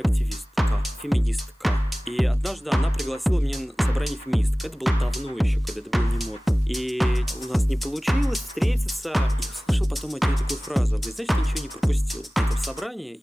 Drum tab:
HH |--o---o---o---o-|--o---o---o---o-|--o---o---o---o-|--o---o---o---o-|
SH |----------------|----------------|----------------|x-xxxxxxx-xxxxxx|
CP |----x-------x---|----x-------x---|----x-------x---|----x-------x---|
BD |o---o---o---o---|o---o---o---o---|o---o---o---o---|o---o---o---o---|

HH |--o---o---o---o-|--o---o---o---o-|
SH |x-xxxxxxxxxxxxxx|x-xxxxxxx-xxxxxx|
CP |----x-------x---|----x-------x---|
BD |o---o---o---o---|o---o---o---o---|